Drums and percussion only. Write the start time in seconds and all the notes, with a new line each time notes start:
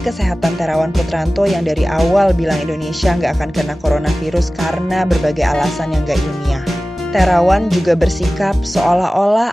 0.21 kick, closed hi-hat
0.43 snare, closed hi-hat
0.74 closed hi-hat
0.95 kick, snare, closed hi-hat
1.25 kick, closed hi-hat
1.46 snare, closed hi-hat
1.77 kick, closed hi-hat
1.98 kick, snare, closed hi-hat
2.15 snare
2.28 kick, closed hi-hat
2.50 snare, closed hi-hat
2.82 closed hi-hat
3.03 kick, snare, closed hi-hat
3.33 kick, closed hi-hat
3.55 snare, closed hi-hat
3.85 kick, closed hi-hat
4.06 kick, snare, closed hi-hat
4.23 snare
4.36 kick, closed hi-hat
4.59 snare, closed hi-hat
4.90 closed hi-hat
5.11 kick, snare, closed hi-hat
5.42 kick, closed hi-hat
5.63 snare, closed hi-hat
5.94 kick, closed hi-hat
6.14 kick, snare, closed hi-hat
6.31 snare
6.44 kick, closed hi-hat
6.67 snare, closed hi-hat
6.98 closed hi-hat
7.19 kick, snare, closed hi-hat
7.50 kick, closed hi-hat
7.70 snare, closed hi-hat
8.02 kick, closed hi-hat
8.22 kick, snare, closed hi-hat
8.52 kick, closed hi-hat
8.75 snare, closed hi-hat